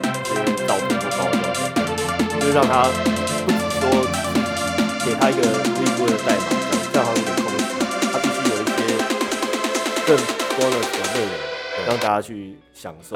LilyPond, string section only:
\new Staff \with { instrumentName = "String section" } { \time 4/4 \key f \major \tempo 4 = 139 <c g f' c''>8 <c g f' c''>8 r16 <c g f' c''>8 <c g f' c''>16 <c g f' c''>16 <c g f' c''>16 <c g f' c''>8 <c g f' c''>8 <c g f' c''>8 | <f, d a f' d''>8 <f, d a f' d''>8 r16 <f, d a f' d''>8 <f, d a f' d''>16 <f, d a f' d''>16 <f, d a f' d''>16 <f, d a f' d''>8 <f, d a f' d''>8 <f, d a f' d''>8 | <f, d a f' d''>8 <f, d a f' d''>8 r16 <f, d a f' d''>8 <f, d a f' d''>16 <f, d a f' d''>16 <f, d a f' d''>16 <f, d a f' d''>8 <f, d a f' d''>8 <f, d a f' d''>8 | <c g f' c''>8 <c g f' c''>8 r16 <c g f' c''>8 <c g f' c''>16 <c g f' c''>16 <c g f' c''>16 <c g f' c''>8 <c g f' c''>8 <c g f' c''>8 |
<c g f' c''>8 <c g f' c''>8 r16 <c g f' c''>8 <c g f' c''>16 <c g f' c''>16 <c g f' c''>16 <c g f' c''>8 <c g f' c''>8 <c g f' c''>8 | <d g e' c''>8 <d g e' c''>8 r16 <d g e' c''>8 <d g e' c''>16 <d g e' c''>16 <d g e' c''>16 <d g e' c''>8 <d g e' c''>8 <d g e' c''>8 | <d g e' c''>8 <d g e' c''>8 r16 <d g e' c''>8 <d g e' c''>16 <d g e' c''>16 <d g e' c''>16 <d g e' c''>8 <d g e' c''>8 <d g e' c''>8 | }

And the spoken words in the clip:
一些照片或包装等等的，就是让他不只说只是给他一个独一无二的代码，这样这样好像有点空虚，他必须有一些 更 bonus 的内容。对，让大家去享受。